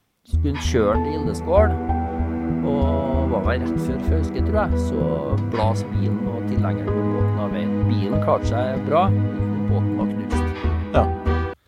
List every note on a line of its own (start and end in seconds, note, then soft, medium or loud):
0.31 5.28 E2 soft
0.31 0.51 E2 medium
0.31 5.28 G3 medium
0.31 5.28 B3 soft
0.31 5.28 E4 soft
0.31 5.28 B4 soft
0.64 0.83 E2 soft
0.94 1.13 E2 soft
0.94 2.78 A4 soft
0.94 2.78 A5 soft
1.25 1.44 E3 soft
1.57 1.76 E2 medium
1.57 3.41 G4 soft
1.57 3.40 F#5 soft
1.89 2.07 E2 soft
1.89 3.72 G5 soft
2.19 2.38 E2 soft
2.50 2.69 E3 soft
2.81 3.00 E2 medium
2.81 4.67 E5 soft
3.14 3.32 E2 soft
3.45 3.64 E2 soft
3.76 3.95 E3 soft
4.07 4.26 E2 medium
4.39 4.57 E2 soft
4.69 4.88 E2 soft
4.69 6.54 B4 soft
5.01 5.20 E3 soft
5.32 10.08 G#2 soft
5.32 5.51 G#2 medium
5.32 10.32 G#3 medium
5.32 10.28 B3 medium
5.32 10.32 D#4 medium
5.32 10.28 B4 soft
5.63 5.82 G#2 soft
5.94 6.13 G#2 soft
6.27 6.45 G#3 medium
6.57 6.76 G#2 medium
6.87 7.08 G#2 soft
6.87 8.71 G#3 soft
6.87 8.71 G#4 soft
7.20 7.39 G#2 soft
7.51 7.70 G#3 soft
7.83 8.01 G#2 medium
8.12 8.33 G#2 soft
8.12 9.96 D#5 soft
8.45 8.64 G#2 soft
8.76 8.95 G#3 soft
9.08 9.26 G#2 medium
9.39 9.58 G#2 soft
9.69 9.88 G#2 soft
10.01 10.20 G#3 soft
10.31 10.40 E2 soft
10.31 10.51 E2 medium
10.31 11.54 G3 medium
10.31 10.61 B3 soft
10.31 11.54 B3 medium
10.31 11.54 E4 medium
10.31 10.61 G4 soft
10.31 11.54 B4 medium
10.63 10.72 E2 soft
10.63 10.83 E2 soft
10.63 10.71 A3 soft
10.63 10.71 F#4 soft
10.94 11.03 E2 soft
10.94 11.14 E2 soft
10.94 11.02 B3 soft
10.94 11.02 G4 soft
10.94 11.54 G4 soft
10.94 11.54 G5 soft
11.26 11.34 E2 soft
11.26 11.45 E2 medium
11.26 11.54 B3 soft
11.26 11.54 G4 soft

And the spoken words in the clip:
Skulle kjøre den til Gildeskål, og var vel rett før Fauske, tror jeg, så blas bilen og tilhengeren med båten av veien. Bilen klarte seg bra, båten var knust. Det